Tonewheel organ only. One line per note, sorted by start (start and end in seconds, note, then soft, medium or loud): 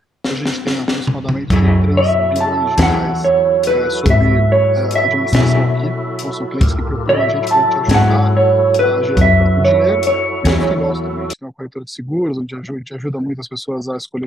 1.49 6.58 F#3 medium
1.49 6.58 E4 medium
1.49 6.57 F#4 medium
1.49 6.58 A4 medium
6.62 7.05 F4 medium
6.62 7.05 G4 medium
6.62 7.05 A4 medium
6.62 7.05 A#4 medium
7.06 11.33 F#3 medium
7.06 11.33 E4 medium
7.06 11.33 F#4 medium
7.06 11.33 A4 medium